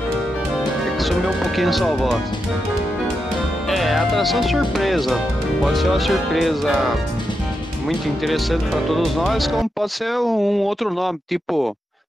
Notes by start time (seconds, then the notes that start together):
Already playing: A#1
0.00 D#3 G3 A#3 D4 D#4 A#4
0.11 C2 D#3 A#3 D4 G4, kick, ride
0.34 G3 A#3 D4 D#4 G4 D5
0.44 D2 D#3 G#3 A#3 C4 D4 F4 G4 C5, kick, hi-hat pedal, ride
0.65 G3 A#3 C#4 D#4 G4 C#5, snare, ride
0.77 D#2 D#3 A#3 C#4 G4 C#5 D#5 G5 A#5
0.99 C#3 G3 A#3 C#4 D#4 A#4, kick
1.11 F2 D#3 G3 A#3 C#4 D#4 G4 C#5, kick, hi-hat pedal, ride
1.22 snare
1.32 snare, ride
1.44 G2 D#3 A#3 C#4 G4, kick, ride
1.64 G3 A#3 C#4 D#4 F4 C#5 D#5 G5 C#6
1.77 A#2 D#3 A#3 C#4 G4, kick, hi-hat pedal, ride
1.98 G#3 A#3 B3 D#4 F4, kick, ride
2.10 G#2 F#3 B3 D#4 B4 D#5 F#5 G#5, kick, ride
2.32 snare
2.43 F#2 G#2 F#3 A#3 B3 D#4 A#4, kick, hi-hat pedal, ride
2.64 B2 D#3 F#3 G#3 B3 D#4 G#4, ride
2.77 F2 G#2 F#3 B3 D#4, kick, ride
2.97 D#3 F#3 G#3 A#3 B3 D#4 F#4 B4 D#5 F#5 G#5
3.10 D#2 G#2 F#3 A#3 B3 D#4 A#4, kick, hi-hat pedal, ride
3.31 E3 F3 A3 C4 D4 F4, snare, ride
3.35 D4 F4 C5
3.43 D2 D3 A3 C4 F4
3.66 F3 A3 C4 D4 F4 A4 D5
3.76 A1 D3 A3 C4 F4 C5 D5 F5 A5, kick, hi-hat pedal, ride
3.80 D4 A4 C5
3.87 snare
3.97 snare, ride
4.09 G1 G2 F3 B3 D4, kick, ride
4.29 F3 G3 B3 D4 F4 B4 D5 F5 G5, muted upright bass stroke
4.42 B1 G2 F3 B3 D4, kick, hi-hat pedal, ride
4.63 G3 A#3 C4 D4 D#4, snare, ride
4.75 C2 C3 G3 A#3 D#4 A#4 C5 D#5 G5, kick, ride
4.97 snare
5.08 A#1 C3 D#3 G3 A#3 C4 D#4 G4 C5, kick, hi-hat pedal, ride
5.29 D#3 G3 A#3 C4 D#4 A#4, kick, ride
5.41 D2 A#2 C3 D#3 G3 A#3 C4 D4 D#4 F#4 G4, kick, ride
5.62 D#3 G3 A#3 C4 D#4 A#4 C5 D#5 G5, kick, crash
5.74 D#2 C3 G3 A#3 D#4, hi-hat pedal
5.95 F3 G#3 A#3 C4 F4 G#4 C5, muted upright bass stroke, kick
6.07 F2 A#2 F3 G#3 D4 A#4 D5 F5 G#5, kick, ride
6.40 G2 A#2 F3 G#3 D4, kick, hi-hat pedal, ride
6.62 F3 G#3 A#3 D4 F4 D5, ride
6.66 G#4
6.73 G#2 A#2 F3 G#3 A#3 C4 D4 F4, kick, ride
6.94 A#4 D5 F5 A#5, kick
7.06 A#2 F3 G#3 D4, hi-hat pedal
7.17 G#2, snare
7.28 F2, snare
7.39 D#2 D#3 A#3 C4 G4 A#4 C5 D#5 G5, kick, crash
7.51 snare
7.61 snare
7.72 D2 D#3 A#3 C4 G4, kick, hi-hat pedal, ride
7.94 A#2 C3 D#3 G3, snare, ride
8.05 C2 D#3 A#3 C4 G4
8.26 G3 A#3 C4 D#4 F4 A#4 C5 D#5 A#5, ride
8.38 A#1 D#3 A#3 C4 G4, kick, hi-hat pedal, ride
8.60 C3 D#3 G3 A3, ride
8.71 A1 A2 G3 A3 C4 D#4 G4 A4 C5 D#5 G5, kick, ride
9.05 C2 A2 G3 C4 D#4, kick, snare, hi-hat pedal, ride
9.26 D#3 G3 A3 C4, kick, ride
9.38 D2 D3 F#3 A3 C4 D4 D#4, kick, snare
9.59 C5 D5 D#5 F#5, kick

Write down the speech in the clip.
é que sumiu um pouquinho sua voz. É, atração surpresa. Pode ser uma surpresa muito interessante para todos nós, como pode ser um outro nome, tipo